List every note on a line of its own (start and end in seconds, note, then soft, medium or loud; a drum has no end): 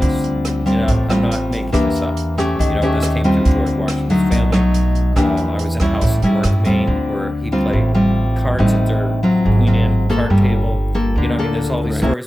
0.00 0.84 D2 medium
0.00 0.85 D3 medium
0.00 0.63 G3 medium
0.00 0.63 C4 medium
0.00 0.63 F4 medium
0.00 kick medium
0.00 closed hi-hat soft
0.24 closed hi-hat soft
0.45 cross-stick medium
0.45 closed hi-hat soft
0.66 1.06 G3 medium
0.66 1.06 C4 medium
0.66 1.06 F4 medium
0.66 closed hi-hat soft
0.88 1.70 A1 medium
0.88 1.71 A2 medium
0.88 kick medium
0.88 closed hi-hat soft
1.09 1.70 G3 medium
1.09 1.71 C4 medium
1.09 1.71 F4 medium
1.09 cross-stick medium
1.09 closed hi-hat soft
1.31 closed hi-hat soft
1.52 closed hi-hat soft
1.72 2.56 E2 medium
1.72 2.57 E3 medium
1.72 2.34 A#3 soft
1.72 2.34 D4 medium
1.72 2.34 G4 medium
1.72 kick medium
1.72 cross-stick medium
1.72 closed hi-hat soft
1.96 closed hi-hat soft
2.17 closed hi-hat soft
2.38 2.77 A3 medium
2.38 2.77 C#4 medium
2.38 2.78 G4 medium
2.38 cross-stick medium
2.38 closed hi-hat soft
2.59 3.41 D#2 medium
2.59 3.43 D#3 medium
2.59 kick medium
2.59 closed hi-hat soft
2.82 3.21 A3 medium
2.82 3.21 C#4 medium
2.82 3.21 G4 medium
2.82 closed hi-hat soft
3.03 cross-stick medium
3.03 closed hi-hat soft
3.24 4.06 G3 medium
3.24 4.06 C4 medium
3.24 4.07 F4 medium
3.24 closed hi-hat soft
3.45 4.27 D2 medium
3.45 4.29 D3 medium
3.45 kick medium
3.45 closed hi-hat soft
3.66 closed hi-hat soft
3.88 cross-stick medium
3.88 closed hi-hat soft
4.10 4.49 F#3 medium
4.10 4.49 A3 medium
4.10 4.50 D#4 medium
4.10 closed hi-hat soft
4.31 5.12 B1 medium
4.31 5.14 B2 medium
4.31 kick medium
4.31 closed hi-hat soft
4.52 5.13 F#3 medium
4.52 5.13 A3 medium
4.52 5.13 D#4 medium
4.52 cross-stick medium
4.52 closed hi-hat soft
4.74 closed hi-hat soft
4.95 closed hi-hat soft
5.16 5.98 E2 medium
5.16 5.81 E3 medium
5.16 5.77 A#3 medium
5.16 5.77 D4 medium
5.16 5.78 G4 soft
5.16 kick soft
5.16 cross-stick medium
5.16 closed hi-hat soft
5.37 closed hi-hat soft
5.59 closed hi-hat soft
5.80 6.20 G3 medium
5.80 6.20 C#4 medium
5.80 6.21 E4 medium
5.80 kick soft
5.80 cross-stick medium
5.80 closed hi-hat soft
6.01 6.22 A1 medium
6.01 6.85 A2 medium
6.01 kick medium
6.01 closed hi-hat soft
6.22 6.42 A2 medium
6.22 6.63 G3 medium
6.22 6.63 C#4 medium
6.22 6.63 E4 medium
6.22 closed hi-hat soft
6.44 6.64 G2 medium
6.44 cross-stick medium
6.44 closed hi-hat soft
6.65 6.85 E2 medium
6.65 7.29 G3 medium
6.65 7.29 C4 medium
6.65 7.29 F4 medium
6.65 closed hi-hat soft
6.87 7.69 D2 medium
6.87 7.71 D3 medium
7.52 7.92 G3 medium
7.52 7.92 C4 medium
7.52 7.92 F4 medium
7.73 8.55 A1 medium
7.73 8.57 A2 medium
7.94 8.56 G3 medium
7.94 8.56 C4 medium
7.94 8.56 F4 medium
8.58 9.41 A1 loud
8.58 9.43 A2 medium
8.58 9.20 G3 medium
8.58 9.20 C4 medium
8.58 9.20 D#4 medium
9.23 9.63 F#3 medium
9.23 9.63 C4 medium
9.23 9.63 F4 medium
9.45 10.27 G#1 medium
9.45 10.29 G#2 medium
9.67 10.06 F#3 medium
9.67 10.06 C4 medium
9.67 10.07 F4 medium
10.09 10.92 A#3 medium
10.09 10.92 F4 medium
10.09 10.92 A4 medium
10.30 11.12 G1 medium
10.30 11.14 G3 medium
10.95 11.34 A#3 medium
10.95 11.34 F4 medium
10.95 11.34 A4 medium
11.16 11.98 D2 medium
11.16 12.00 D3 medium
11.39 11.99 A#3 medium
11.39 11.99 F4 medium
11.39 11.99 A4 medium
12.02 12.14 C2 medium
12.02 12.14 C3 medium
12.02 12.14 A#3 soft
12.02 12.14 C#4 medium
12.02 12.14 E4 medium